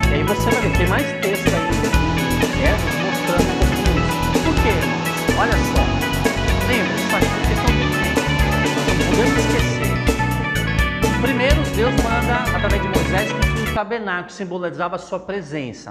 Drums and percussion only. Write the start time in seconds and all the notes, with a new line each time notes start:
0.03 kick, closed hi-hat
0.28 closed hi-hat
0.40 closed hi-hat
0.51 snare, closed hi-hat
0.75 kick, closed hi-hat
0.87 closed hi-hat
0.99 closed hi-hat
1.23 closed hi-hat
1.35 closed hi-hat
1.46 snare, closed hi-hat
1.71 snare
1.83 snare
1.94 kick, closed hi-hat
2.18 closed hi-hat
2.31 closed hi-hat
2.42 snare, closed hi-hat
2.66 kick, closed hi-hat
2.78 closed hi-hat
2.91 closed hi-hat
3.15 closed hi-hat
3.27 closed hi-hat
3.38 snare, closed hi-hat
3.62 kick, snare, closed hi-hat
3.76 closed hi-hat
3.86 kick, closed hi-hat
4.11 closed hi-hat
4.23 closed hi-hat
4.34 snare, closed hi-hat
4.57 kick, closed hi-hat
4.70 closed hi-hat
4.81 closed hi-hat
5.05 closed hi-hat
5.17 closed hi-hat
5.28 snare, closed hi-hat
5.52 kick, closed hi-hat
5.64 closed hi-hat
5.76 kick, closed hi-hat
6.01 closed hi-hat
6.13 closed hi-hat
6.24 snare, closed hi-hat
6.48 kick, closed hi-hat
6.61 closed hi-hat
6.73 closed hi-hat
6.98 closed hi-hat
7.09 closed hi-hat
7.21 snare, closed hi-hat
7.44 kick, closed hi-hat
7.56 closed hi-hat
7.67 kick, closed hi-hat
7.92 closed hi-hat
8.04 closed hi-hat
8.16 snare, closed hi-hat
8.39 kick, closed hi-hat
8.51 closed hi-hat
8.65 snare
8.77 snare
8.87 snare
9.00 snare
9.13 snare
9.25 snare
9.38 snare
9.49 snare
9.59 kick, closed hi-hat
9.84 closed hi-hat
10.07 kick, snare, closed hi-hat
10.31 closed hi-hat
10.55 closed hi-hat
10.79 kick, closed hi-hat
11.03 snare, closed hi-hat
11.26 closed hi-hat
11.50 kick, closed hi-hat
11.64 snare
11.74 closed hi-hat
11.98 kick, snare, closed hi-hat
12.22 closed hi-hat
12.45 closed hi-hat
12.70 kick, closed hi-hat
12.95 snare, closed hi-hat
13.18 closed hi-hat
13.42 kick, closed hi-hat
13.55 snare
13.66 closed hi-hat